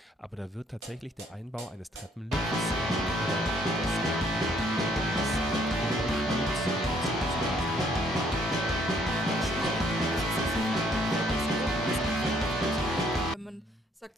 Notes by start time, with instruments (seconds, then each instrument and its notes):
0.82 closed hi-hat
1.19 closed hi-hat
1.58 closed hi-hat
1.95 closed hi-hat
2.32 picked electric bass A1, distorted electric guitar A2 E3 A3, kick, open hi-hat
2.52 picked electric bass A1, distorted electric guitar A2 E3 A3, snare
2.70 picked electric bass E1, distorted electric guitar A2 E3 A3, kick, open hi-hat
2.89 picked electric bass F#2, distorted electric guitar A2 E3 A3, snare
2.99 kick
3.08 picked electric bass A1, distorted electric guitar A2 E3 A3, kick, open hi-hat
3.26 picked electric bass A1, distorted electric guitar A2 E3 A3, snare
3.46 picked electric bass F#1, distorted electric guitar A2 E3 A3, kick, open hi-hat
3.64 picked electric bass A1, distorted electric guitar A2 E3 A3, snare
3.83 picked electric bass A1, distorted electric guitar A2 E3 A3, kick, open hi-hat
4.01 picked electric bass E2, distorted electric guitar A2 E3 A3, snare
4.21 picked electric bass A1, distorted electric guitar A2 E3 A3, kick, open hi-hat
4.40 picked electric bass E1, distorted electric guitar A2 E3 A3, snare
4.49 kick
4.58 picked electric bass A2, distorted electric guitar A2 E3 A3, kick, open hi-hat
4.77 picked electric bass A1, distorted electric guitar A2 E3 A3, snare
4.96 picked electric bass A1, distorted electric guitar A2 E3 A3, kick, open hi-hat
5.14 picked electric bass C#2, distorted electric guitar A2 E3 A3, snare
5.33 picked electric bass D2, distorted electric guitar D3 A3 D4, kick, open hi-hat
5.52 picked electric bass D2, distorted electric guitar D3 A3 D4, snare
5.71 picked electric bass A1, distorted electric guitar D3 A3 D4, kick, open hi-hat
5.89 picked electric bass B2, distorted electric guitar D3 A3 D4, snare
5.99 kick
6.08 picked electric bass D2, distorted electric guitar D3 A3 D4, kick, open hi-hat
6.27 picked electric bass D2, distorted electric guitar D3 A3 D4, snare
6.47 picked electric bass B1, distorted electric guitar D3 A3 D4, kick, open hi-hat
6.64 picked electric bass F#2, distorted electric guitar D3 A3 D4, snare
6.84 picked electric bass E1, distorted electric guitar E2 B2 E3, kick, open hi-hat
7.03 picked electric bass B1, distorted electric guitar E2 B2 E3, snare
7.21 picked electric bass E1, distorted electric guitar E2 B2 E3, kick, open hi-hat
7.39 picked electric bass B1, distorted electric guitar E2 B2 E3, snare
7.49 kick
7.59 distorted electric guitar E2 B2 E3, picked electric bass E2, kick, open hi-hat
7.77 picked electric bass E1, distorted electric guitar E2 B2 E3, snare
7.95 picked electric bass E1, distorted electric guitar E2 B2 E3, kick, open hi-hat
8.13 picked electric bass E1, distorted electric guitar E2 B2 E3, snare
8.32 picked electric bass A1, distorted electric guitar A2 E3 A3, kick, open hi-hat
8.50 picked electric bass A1, distorted electric guitar A2 E3 A3, snare
8.68 picked electric bass E1, distorted electric guitar A2 E3 A3, kick, open hi-hat
8.87 picked electric bass F#2, distorted electric guitar A2 E3 A3, snare
8.97 kick
9.06 picked electric bass A1, distorted electric guitar A2 E3 A3, kick, open hi-hat
9.24 picked electric bass A1, distorted electric guitar A2 E3 A3, snare
9.43 picked electric bass F#1, distorted electric guitar A2 E3 A3, kick, open hi-hat
9.60 picked electric bass A1, distorted electric guitar A2 E3 A3, snare
9.79 picked electric bass A1, distorted electric guitar A2 E3 A3, kick, open hi-hat
9.97 picked electric bass E2, distorted electric guitar A2 E3 A3, snare
10.17 picked electric bass A1, distorted electric guitar A2 E3 A3, kick, open hi-hat
10.35 picked electric bass E1, distorted electric guitar A2 E3 A3, snare
10.45 kick
10.54 distorted electric guitar A2 E3 A3, picked electric bass A2, kick, open hi-hat
10.73 picked electric bass A1, distorted electric guitar A2 E3 A3, snare
10.91 picked electric bass A1, distorted electric guitar A2 E3 A3, kick, open hi-hat
11.10 picked electric bass A1, distorted electric guitar A2 E3 A3, snare
11.28 picked electric bass D2, distorted electric guitar D3 A3 D4, kick, open hi-hat
11.47 picked electric bass D2, distorted electric guitar D3 A3 D4, snare
11.66 picked electric bass A1, distorted electric guitar D3 A3 D4, kick, open hi-hat
11.86 picked electric bass B2, distorted electric guitar D3 A3 D4, snare
11.95 kick
12.04 picked electric bass D2, distorted electric guitar D3 A3 D4, kick, open hi-hat
12.23 picked electric bass D2, distorted electric guitar D3 A3 D4, snare
12.41 picked electric bass B1, distorted electric guitar D3 A3 D4, kick, open hi-hat
12.60 picked electric bass D2, distorted electric guitar D3 A3 D4, snare
12.78 picked electric bass E1, distorted electric guitar E2 B2 E3, kick, open hi-hat
12.97 picked electric bass B1, distorted electric guitar E2 B2 E3, snare
13.15 picked electric bass E1, distorted electric guitar E2 B2 E3, kick, open hi-hat